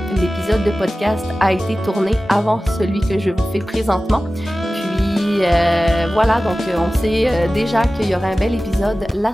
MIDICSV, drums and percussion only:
0, 0, Header, 1, 2, 480
1, 0, Start_track
1, 0, Tempo, 714286
1, 1070, Time_signature, 4, 2, 24, 8
1, 6119, End_track
2, 0, Start_track
2, 0, Title_t, "Drums"
2, 109, Note_on_c, 9, 42, 94
2, 110, Note_on_c, 9, 36, 91
2, 177, Note_off_c, 9, 36, 0
2, 177, Note_off_c, 9, 42, 0
2, 347, Note_on_c, 9, 42, 74
2, 350, Note_on_c, 9, 54, 47
2, 351, Note_on_c, 9, 36, 91
2, 414, Note_off_c, 9, 42, 0
2, 418, Note_off_c, 9, 36, 0
2, 418, Note_off_c, 9, 54, 0
2, 589, Note_on_c, 9, 38, 102
2, 589, Note_on_c, 9, 54, 89
2, 591, Note_on_c, 9, 42, 86
2, 657, Note_off_c, 9, 38, 0
2, 657, Note_off_c, 9, 54, 0
2, 658, Note_off_c, 9, 42, 0
2, 829, Note_on_c, 9, 54, 57
2, 830, Note_on_c, 9, 42, 67
2, 896, Note_off_c, 9, 54, 0
2, 897, Note_off_c, 9, 42, 0
2, 1069, Note_on_c, 9, 42, 91
2, 1070, Note_on_c, 9, 54, 50
2, 1136, Note_off_c, 9, 42, 0
2, 1137, Note_off_c, 9, 54, 0
2, 1309, Note_on_c, 9, 42, 71
2, 1309, Note_on_c, 9, 54, 45
2, 1376, Note_off_c, 9, 42, 0
2, 1377, Note_off_c, 9, 54, 0
2, 1430, Note_on_c, 9, 36, 97
2, 1430, Note_on_c, 9, 42, 48
2, 1497, Note_off_c, 9, 36, 0
2, 1497, Note_off_c, 9, 42, 0
2, 1549, Note_on_c, 9, 54, 85
2, 1552, Note_off_c, 9, 54, 0
2, 1552, Note_on_c, 9, 38, 111
2, 1552, Note_on_c, 9, 42, 88
2, 1552, Note_on_c, 9, 54, 66
2, 1619, Note_off_c, 9, 38, 0
2, 1619, Note_off_c, 9, 42, 0
2, 1619, Note_off_c, 9, 54, 0
2, 1788, Note_on_c, 9, 54, 33
2, 1790, Note_on_c, 9, 42, 74
2, 1791, Note_on_c, 9, 36, 93
2, 1855, Note_off_c, 9, 54, 0
2, 1857, Note_off_c, 9, 42, 0
2, 1858, Note_off_c, 9, 36, 0
2, 2029, Note_on_c, 9, 54, 31
2, 2030, Note_on_c, 9, 42, 99
2, 2031, Note_on_c, 9, 36, 92
2, 2096, Note_off_c, 9, 54, 0
2, 2097, Note_off_c, 9, 42, 0
2, 2099, Note_off_c, 9, 36, 0
2, 2270, Note_on_c, 9, 54, 50
2, 2272, Note_on_c, 9, 36, 96
2, 2272, Note_on_c, 9, 42, 74
2, 2337, Note_off_c, 9, 54, 0
2, 2339, Note_off_c, 9, 36, 0
2, 2339, Note_off_c, 9, 42, 0
2, 2509, Note_on_c, 9, 54, 86
2, 2512, Note_off_c, 9, 54, 0
2, 2512, Note_on_c, 9, 54, 67
2, 2513, Note_on_c, 9, 38, 104
2, 2514, Note_on_c, 9, 42, 88
2, 2580, Note_off_c, 9, 38, 0
2, 2580, Note_off_c, 9, 54, 0
2, 2581, Note_off_c, 9, 42, 0
2, 2748, Note_on_c, 9, 54, 57
2, 2752, Note_on_c, 9, 36, 109
2, 2752, Note_on_c, 9, 42, 67
2, 2815, Note_off_c, 9, 54, 0
2, 2819, Note_off_c, 9, 36, 0
2, 2820, Note_off_c, 9, 42, 0
2, 2990, Note_on_c, 9, 54, 52
2, 2993, Note_on_c, 9, 42, 93
2, 3057, Note_off_c, 9, 54, 0
2, 3061, Note_off_c, 9, 42, 0
2, 3230, Note_on_c, 9, 54, 42
2, 3232, Note_on_c, 9, 42, 70
2, 3297, Note_off_c, 9, 54, 0
2, 3299, Note_off_c, 9, 42, 0
2, 3348, Note_on_c, 9, 42, 48
2, 3349, Note_on_c, 9, 36, 96
2, 3415, Note_off_c, 9, 42, 0
2, 3416, Note_off_c, 9, 36, 0
2, 3470, Note_on_c, 9, 38, 110
2, 3470, Note_on_c, 9, 54, 85
2, 3471, Note_on_c, 9, 42, 87
2, 3537, Note_off_c, 9, 38, 0
2, 3537, Note_off_c, 9, 54, 0
2, 3538, Note_off_c, 9, 42, 0
2, 3591, Note_on_c, 9, 42, 51
2, 3658, Note_off_c, 9, 42, 0
2, 3709, Note_on_c, 9, 42, 71
2, 3710, Note_on_c, 9, 36, 92
2, 3711, Note_on_c, 9, 54, 33
2, 3776, Note_off_c, 9, 42, 0
2, 3778, Note_off_c, 9, 36, 0
2, 3778, Note_off_c, 9, 54, 0
2, 3949, Note_on_c, 9, 42, 98
2, 3950, Note_on_c, 9, 36, 94
2, 3951, Note_on_c, 9, 54, 33
2, 4016, Note_off_c, 9, 42, 0
2, 4017, Note_off_c, 9, 36, 0
2, 4018, Note_off_c, 9, 54, 0
2, 4189, Note_on_c, 9, 42, 71
2, 4191, Note_on_c, 9, 36, 94
2, 4191, Note_on_c, 9, 54, 48
2, 4257, Note_off_c, 9, 42, 0
2, 4258, Note_off_c, 9, 36, 0
2, 4258, Note_off_c, 9, 54, 0
2, 4430, Note_on_c, 9, 54, 65
2, 4431, Note_off_c, 9, 54, 0
2, 4431, Note_on_c, 9, 38, 111
2, 4431, Note_on_c, 9, 54, 88
2, 4432, Note_on_c, 9, 42, 85
2, 4498, Note_off_c, 9, 38, 0
2, 4498, Note_off_c, 9, 54, 0
2, 4499, Note_off_c, 9, 42, 0
2, 4670, Note_on_c, 9, 36, 101
2, 4670, Note_on_c, 9, 42, 73
2, 4670, Note_on_c, 9, 54, 58
2, 4737, Note_off_c, 9, 42, 0
2, 4737, Note_off_c, 9, 54, 0
2, 4738, Note_off_c, 9, 36, 0
2, 4907, Note_on_c, 9, 54, 53
2, 4910, Note_on_c, 9, 42, 86
2, 4975, Note_off_c, 9, 54, 0
2, 4977, Note_off_c, 9, 42, 0
2, 5149, Note_on_c, 9, 54, 43
2, 5150, Note_on_c, 9, 42, 70
2, 5217, Note_off_c, 9, 42, 0
2, 5217, Note_off_c, 9, 54, 0
2, 5268, Note_on_c, 9, 36, 93
2, 5268, Note_on_c, 9, 42, 47
2, 5335, Note_off_c, 9, 36, 0
2, 5336, Note_off_c, 9, 42, 0
2, 5390, Note_on_c, 9, 38, 105
2, 5390, Note_on_c, 9, 54, 65
2, 5391, Note_off_c, 9, 54, 0
2, 5391, Note_on_c, 9, 42, 87
2, 5391, Note_on_c, 9, 54, 83
2, 5458, Note_off_c, 9, 38, 0
2, 5458, Note_off_c, 9, 42, 0
2, 5458, Note_off_c, 9, 54, 0
2, 5511, Note_on_c, 9, 42, 49
2, 5578, Note_off_c, 9, 42, 0
2, 5628, Note_on_c, 9, 54, 32
2, 5629, Note_on_c, 9, 36, 98
2, 5630, Note_on_c, 9, 42, 72
2, 5695, Note_off_c, 9, 54, 0
2, 5697, Note_off_c, 9, 36, 0
2, 5697, Note_off_c, 9, 42, 0
2, 5867, Note_on_c, 9, 42, 95
2, 5869, Note_on_c, 9, 36, 94
2, 5869, Note_on_c, 9, 54, 30
2, 5934, Note_off_c, 9, 42, 0
2, 5936, Note_off_c, 9, 36, 0
2, 5936, Note_off_c, 9, 54, 0
2, 6119, End_track
0, 0, End_of_file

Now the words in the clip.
L'épisode de podcast a été tourné avant celui que je vous fais présentement. Puis euh, voilà, donc euh, on sait déjà qu'il y aura un bel épisode la